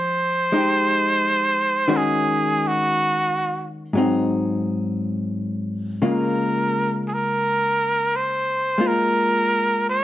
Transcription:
0.00 1.87 F3 soft
0.00 0.51 G#3 soft
0.00 0.52 D#4 soft
0.00 0.54 G4 soft
0.00 1.98 C5 medium
0.52 1.88 G#3 soft
0.52 1.88 D#4 soft
0.52 1.89 G4 soft
1.88 3.95 D#3 soft
1.88 3.95 G#3 soft
1.88 3.95 C#4 soft
1.88 3.96 F#4 soft
1.97 2.69 G#4 medium
2.67 3.66 F#4 medium
3.93 6.02 G#2 soft
3.93 6.02 F#3 soft
3.93 6.02 C4 soft
3.98 6.03 D#4 soft
6.02 10.03 C#3 soft
6.02 8.77 G#3 soft
6.02 8.78 A#3 soft
6.02 8.80 F4 soft
6.11 7.02 A#4 medium
7.08 7.15 G#4 soft
7.13 8.17 A#4 medium
8.16 8.89 C5 medium
8.78 10.03 G#3 soft
8.78 10.03 A#3 soft
8.78 10.03 F4 soft
8.87 9.86 A#4 medium
9.89 10.03 C#5 medium

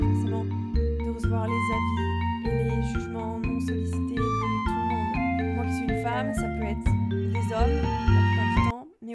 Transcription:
0.01 0.57 G2 medium
0.01 0.21 A#3 medium
0.27 0.45 G4 medium
0.51 0.69 A#3 medium
0.74 1.12 D2 medium
0.74 0.94 A#4 medium
1.00 1.18 A#3 medium
1.24 1.61 G2 medium
1.24 1.42 F4 medium
1.47 1.66 A#3 medium
1.47 1.98 C6 medium
1.72 2.29 F2 medium
1.72 1.91 A#3 medium
1.97 2.16 G4 medium
1.97 2.47 A#5 medium
2.21 2.40 A#3 medium
2.45 2.83 C2 medium
2.45 2.64 A#4 medium
2.45 3.19 G5 medium
2.70 2.88 A#3 medium
2.94 3.32 F2 medium
2.94 3.13 F4 medium
3.19 3.38 A#3 medium
3.44 4.00 F2 medium
3.44 3.62 C4 medium
3.68 3.87 A4 medium
3.93 4.11 C4 medium
4.17 4.55 A1 medium
4.17 4.36 A4 medium
4.17 4.44 D6 medium
4.41 4.60 A3 medium
4.41 4.68 C6 medium
4.65 5.03 F2 medium
4.65 4.85 F4 medium
4.65 5.18 A5 medium
4.90 5.09 A#3 medium
5.14 5.71 F2 medium
5.14 5.33 C4 medium
5.14 5.42 F5 medium
5.39 5.58 A4 medium
5.39 5.90 G5 medium
5.64 5.82 C4 medium
5.88 6.26 A1 medium
5.88 6.07 A4 medium
5.88 6.14 F5 medium
6.13 6.31 A3 medium
6.13 6.38 D#5 medium
6.37 6.74 D2 medium
6.37 6.56 F4 medium
6.37 6.74 F5 medium
6.62 6.80 A#3 medium
6.86 7.42 G2 medium
6.86 8.55 F3 medium
6.86 8.71 A#3 medium
6.86 7.05 A#3 medium
6.86 8.55 G4 medium
6.86 frame drum medium
7.11 7.29 G4 medium
7.35 7.53 A#3 medium
7.59 7.97 D2 medium
7.59 7.78 A#4 medium
7.59 7.85 G5 medium
7.83 8.02 A#3 medium
7.83 8.10 A5 medium
7.83 frame drum medium
8.07 8.45 G2 medium
8.07 8.26 F4 medium
8.07 8.58 A#5 medium
8.33 8.51 A#3 medium
8.56 8.71 F2 medium
8.56 8.71 D#3 medium
8.56 8.71 A#3 medium
8.56 8.71 F4 medium
8.56 8.71 C6 loud
8.56 frame drum medium

